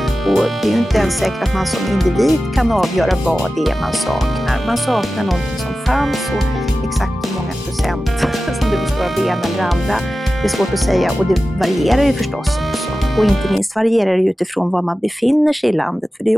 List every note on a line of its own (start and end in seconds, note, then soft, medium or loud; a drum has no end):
0.00 0.12 C3 medium
0.00 0.90 D#3 medium
0.00 0.92 A#3 medium
0.00 0.93 D4 medium
0.00 0.10 D#4 loud
0.00 0.91 F4 medium
0.00 0.93 G4 medium
0.00 0.89 A#4 medium
0.00 0.89 G5 medium
0.00 0.89 D6 medium
0.00 0.89 D#6 medium
0.08 0.35 D4 medium
0.08 kick medium
0.08 closed hi-hat medium
0.36 0.56 A#2 medium
0.36 0.92 D4 loud
0.36 closed hi-hat medium
0.63 0.84 G2 medium
0.63 snare loud
0.63 closed hi-hat medium
0.90 1.11 C2 medium
0.90 1.79 D#3 medium
0.90 1.79 A3 medium
0.90 1.20 C4 medium
0.90 1.79 C4 medium
0.90 1.79 F4 medium
0.90 3.09 A4 medium
0.90 3.09 F5 medium
0.90 5.27 C6 medium
0.90 5.27 D#6 medium
0.90 kick loud
0.90 open hi-hat medium
1.04 closed hi-hat medium
1.18 1.28 C2 loud
1.18 1.48 A3 medium
1.18 closed hi-hat medium
1.46 2.29 C4 medium
1.46 kick medium
1.46 closed hi-hat medium
1.59 1.70 D#2 medium
1.73 snare loud
1.73 closed hi-hat medium
1.87 1.97 C2 medium
2.00 2.21 C3 medium
2.00 2.09 D#3 medium
2.00 2.09 A3 medium
2.00 2.09 C4 medium
2.00 2.10 F4 medium
2.00 kick medium
2.00 closed hi-hat medium
2.14 2.83 D#3 medium
2.14 2.83 A3 medium
2.14 2.83 C4 medium
2.14 2.84 G4 medium
2.28 2.49 C2 medium
2.28 closed hi-hat medium
2.56 2.76 D#2 medium
2.56 kick medium
2.56 closed hi-hat medium
2.83 snare loud
2.83 closed hi-hat medium
2.97 3.07 C2 medium
3.10 3.21 C2 loud
3.10 3.99 D#3 medium
3.10 3.99 A#3 medium
3.10 5.29 A#3 medium
3.10 3.99 C4 medium
3.10 3.99 G4 medium
3.10 5.29 G5 medium
3.10 kick loud
3.10 open hi-hat medium
3.25 3.35 B1 medium
3.25 closed hi-hat medium
3.38 3.49 C2 loud
3.38 closed hi-hat medium
3.66 4.17 D#4 loud
3.66 kick medium
3.66 closed hi-hat medium
3.80 3.90 D#2 medium
3.93 snare loud
3.93 closed hi-hat medium
4.07 4.18 C2 medium
4.20 4.52 C3 medium
4.20 4.29 D#3 medium
4.20 4.29 A#3 medium
4.20 4.30 C4 medium
4.20 4.50 D#4 loud
4.20 4.30 G4 medium
4.20 kick medium
4.20 closed hi-hat medium
4.34 5.03 D#3 medium
4.34 5.03 A#3 medium
4.34 5.04 C4 medium
4.34 5.04 A4 medium
4.48 4.76 D4 medium
4.48 kick medium
4.48 closed hi-hat medium
4.76 4.97 A#2 medium
4.76 5.27 D4 loud
4.76 closed hi-hat medium
5.03 5.24 G2 medium
5.03 snare loud
5.03 closed hi-hat medium
5.30 5.52 C2 loud
5.30 6.19 D3 medium
5.30 6.19 A#3 medium
5.30 7.76 A#3 medium
5.30 5.57 C4 medium
5.30 6.19 C4 medium
5.30 6.19 A4 medium
5.30 7.76 A5 medium
5.30 7.77 C6 medium
5.30 9.68 D6 medium
5.30 kick loud
5.30 open hi-hat medium
5.58 5.69 C2 loud
5.58 5.88 A3 medium
5.58 closed hi-hat medium
5.86 6.69 C4 medium
5.86 kick medium
5.86 closed hi-hat medium
6.00 6.10 D2 medium
6.14 snare loud
6.14 closed hi-hat medium
6.28 6.38 C2 medium
6.41 6.62 C3 medium
6.41 6.49 D3 medium
6.41 6.50 A#3 medium
6.41 6.50 C4 medium
6.41 6.50 A4 medium
6.41 kick medium
6.41 closed hi-hat medium
6.54 7.23 D3 medium
6.54 7.23 A#3 medium
6.54 7.24 C4 medium
6.54 7.24 G4 medium
6.68 6.89 D2 medium
6.68 kick medium
6.68 closed hi-hat medium
6.96 7.17 F2 medium
6.96 kick medium
6.96 closed hi-hat medium
7.24 snare loud
7.24 closed hi-hat medium
7.37 7.48 D2 medium
7.51 7.62 A#1 medium
7.51 open hi-hat medium
7.65 7.75 B1 medium
7.65 closed hi-hat medium
7.78 7.89 C2 medium
7.78 8.30 D#3 medium
7.78 8.30 A#3 medium
7.78 8.30 D4 medium
7.78 8.31 G4 loud
7.78 9.70 A#4 medium
7.78 9.69 G5 medium
7.78 kick loud
7.78 closed hi-hat medium
8.06 8.58 A#3 medium
8.06 kick medium
8.06 closed hi-hat medium
8.20 8.30 D2 medium
8.34 snare loud
8.34 clap medium
8.34 closed hi-hat medium
8.48 8.58 C2 medium
8.61 8.92 C3 medium
8.61 8.70 D#3 medium
8.61 8.70 A#3 medium
8.61 8.70 D4 medium
8.61 8.87 D#4 loud
8.61 8.70 A#4 medium
8.61 kick medium
8.61 closed hi-hat medium
8.74 9.43 D#3 medium
8.74 9.44 A#3 medium
8.74 9.44 G4 medium
8.74 9.44 D5 medium
8.89 9.46 D#4 loud
8.89 kick medium
8.89 closed hi-hat medium
9.16 9.37 A#2 medium
9.16 closed hi-hat medium
9.44 9.65 G2 medium
9.44 9.72 D4 medium
9.44 snare loud
9.44 clap medium
9.44 closed hi-hat medium
9.71 9.92 C2 medium
9.71 10.59 D#3 medium
9.71 10.59 A3 medium
9.71 10.60 C4 medium
9.71 11.33 C4 medium
9.71 10.60 F4 medium
9.71 11.89 A4 medium
9.71 11.89 F5 medium
9.71 13.58 C6 medium
9.71 kick loud
9.71 open hi-hat medium
9.99 10.09 C2 loud
9.99 closed hi-hat medium
10.26 kick medium
10.26 closed hi-hat medium
10.40 10.51 D#2 medium
10.54 snare loud
10.54 clap medium
10.54 closed hi-hat medium
10.68 10.78 C2 medium
10.81 11.02 C3 medium
10.81 10.90 D#3 medium
10.81 10.90 A3 medium
10.81 10.90 C4 medium
10.81 10.90 F4 medium
10.81 kick medium
10.81 closed hi-hat medium
10.95 11.64 D#3 medium
10.95 11.64 A3 medium
10.95 11.64 C4 medium
10.95 11.02 D#4 medium
11.02 11.67 F4 loud
11.09 11.30 C2 medium
11.09 closed hi-hat medium
11.36 11.57 D#2 medium
11.36 kick medium
11.36 closed hi-hat medium
11.64 snare loud
11.64 clap medium
11.64 closed hi-hat medium
11.78 11.88 C2 medium
11.91 12.02 C2 loud
11.91 12.79 D#3 medium
11.91 12.80 A#3 medium
11.91 13.58 A#3 medium
11.91 12.80 C4 medium
11.91 12.80 G4 loud
11.91 13.58 G5 medium
11.91 kick loud
11.91 open hi-hat medium
12.05 12.16 B1 medium
12.19 12.29 C2 loud
12.19 closed hi-hat medium
12.46 12.98 D#4 loud
12.46 kick medium
12.46 closed hi-hat medium
12.60 12.71 D#2 medium
12.74 snare loud
12.74 clap medium
12.74 closed hi-hat medium
12.88 12.98 C2 medium
13.01 13.33 C3 loud
13.01 13.10 D#3 medium
13.01 13.10 A#3 medium
13.01 13.10 C4 medium
13.01 13.31 D#4 loud
13.01 13.10 G4 medium
13.01 kick medium
13.01 closed hi-hat medium
13.14 13.58 D#3 medium
13.14 13.58 A#3 medium
13.14 13.58 C4 medium
13.14 13.58 G4 medium
13.29 13.57 D4 loud
13.29 kick medium
13.29 closed hi-hat medium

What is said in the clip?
Och det är ju inte mm. ens säkert att man som individ kan avgöra vad det är man saknar. Man saknar någonting som fanns och exakt hur många procent som det består av det ena eller andra, det är svårt att säga och det varierar ju förstås också. Och inte minst varierar det utifrån var man befinner sig i landet, för det är